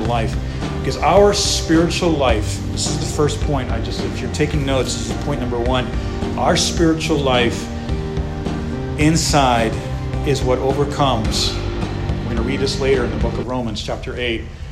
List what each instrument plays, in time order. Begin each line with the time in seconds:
Already playing: clean electric guitar G3 G4, distorted electric guitar G4, string machine D5
0.04 picked electric bass C2, distorted electric guitar C3, clean electric guitar C3, string machine G4 C5 C6, kick, open hi-hat
0.32 picked electric bass C2, distorted electric guitar C4, kick
0.49 snare
0.61 picked electric bass D2, clean electric guitar G3, distorted electric guitar G4, snare, open hi-hat
0.88 picked electric bass C2, clean electric guitar C4, distorted electric guitar D4
1.15 picked electric bass C2, clean electric guitar G4, distorted electric guitar G4, kick, open hi-hat
1.44 picked electric bass C2, clean electric guitar D4, distorted electric guitar D4, kick
1.72 picked electric bass C2, clean electric guitar G3, distorted electric guitar C4, snare, open hi-hat
2.01 picked electric bass F1, clean electric guitar C4, distorted electric guitar G4
2.28 picked electric bass G1, clean electric guitar G2, distorted electric guitar G2, string machine F5 A#5, kick, open hi-hat
2.57 picked electric bass G1, distorted electric guitar A#3
2.85 picked electric bass A#1, clean electric guitar F3, distorted electric guitar G4, snare, open hi-hat
3.13 picked electric bass G1, clean electric guitar A#3, distorted electric guitar F4
3.40 picked electric bass G1, clean electric guitar G4, distorted electric guitar G4, kick, open hi-hat
3.69 picked electric bass G1, clean electric guitar D4, distorted electric guitar F4, kick
3.96 picked electric bass G1, clean electric guitar F3, distorted electric guitar A#3, snare, open hi-hat
4.25 picked electric bass F2, clean electric guitar A#3, distorted electric guitar G4
4.53 picked electric bass G1, clean electric guitar G2, distorted electric guitar G2, kick, open hi-hat
4.81 picked electric bass G1, distorted electric guitar A#3
5.08 picked electric bass A#1, clean electric guitar F3, distorted electric guitar G4, snare, open hi-hat
5.37 picked electric bass G1, clean electric guitar A#3, distorted electric guitar F4
5.65 picked electric bass G1, clean electric guitar G4, distorted electric guitar G4, kick, open hi-hat
5.93 picked electric bass G1, clean electric guitar D4, distorted electric guitar F4, kick
6.20 picked electric bass G1, clean electric guitar F3, distorted electric guitar A#3, snare, open hi-hat
6.48 picked electric bass F2, clean electric guitar A#3, distorted electric guitar G4
6.75 picked electric bass D#2, clean electric guitar D#3, distorted electric guitar D#3, string machine D5 G5, kick, open hi-hat
7.05 picked electric bass D#2, distorted electric guitar A#3
7.32 picked electric bass G2, clean electric guitar G3, distorted electric guitar G4, snare, open hi-hat
7.60 picked electric bass D#2, clean electric guitar A#3, distorted electric guitar D4
7.88 picked electric bass D#2, clean electric guitar G4, distorted electric guitar G4, kick, open hi-hat
8.17 picked electric bass D#2, clean electric guitar D4, distorted electric guitar D4, kick
8.44 picked electric bass D#2, clean electric guitar G3, distorted electric guitar A#3, snare, open hi-hat
8.72 picked electric bass C3, clean electric guitar A#3, distorted electric guitar G4
9.00 picked electric bass C2, distorted electric guitar C3, clean electric guitar C3, string machine C5 D5 C6, kick, open hi-hat
9.29 picked electric bass C2, distorted electric guitar C4, kick
9.57 picked electric bass D2, clean electric guitar G3, distorted electric guitar G4, snare, open hi-hat
9.84 picked electric bass C2, clean electric guitar C4, distorted electric guitar D4
10.12 picked electric bass C2, distorted electric guitar G4, clean electric guitar G4, kick, open hi-hat
10.40 picked electric bass C2, distorted electric guitar D4, clean electric guitar D4, kick
10.69 picked electric bass C2, clean electric guitar G3, distorted electric guitar C4, snare, open hi-hat
10.96 picked electric bass A1, clean electric guitar C4, distorted electric guitar G4
11.24 picked electric bass G1, distorted electric guitar G2 D3 G3, clean electric guitar G2 D3 F3 A#3 F4 G4, string machine G4 D5 F5 A#5, kick, crash
11.38 distorted electric guitar D3 G3
11.52 clean electric guitar F3 A#3 F4 G4, crash
11.66 distorted electric guitar D3 G3
11.80 picked electric bass G1, distorted electric guitar G2 D3 G3, clean electric guitar G2 D3 F3 A#3 F4 G4, snare, crash
11.94 clean electric guitar F3 A#3 F4 G4
12.08 distorted electric guitar G2 D3 G3, clean electric guitar F3 A#3 F4 G4, kick, crash
12.22 distorted electric guitar D3 G3, clean electric guitar F3 A#3 F4 G4
12.37 picked electric bass G2, kick, crash
12.50 distorted electric guitar D3 G3, clean electric guitar F3 A#3 F4 G4
12.64 picked electric bass G1, distorted electric guitar G2 D3 G3, muted clean electric guitar stroke, crash
12.78 distorted electric guitar D3 G3
12.91 picked electric bass A#1, distorted electric guitar G2 D3 G3, clean electric guitar G2 D3 F3 A#3 F4 G4, snare, crash
13.06 clean electric guitar F3 A#3 F4 G4
13.20 picked electric bass G1, distorted electric guitar G2 D3 G3, clean electric guitar F3 A#3 F4 G4, kick, crash
13.33 distorted electric guitar D3 G3, clean electric guitar A#3 F4 G4
13.37 clean electric guitar F3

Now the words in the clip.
life. Because our spiritual life, this is the first point. I just, if you're taking notes, this is point number one. Our spiritual life inside is what overcomes. We're going to read this later in the book of Romans, chapter 8.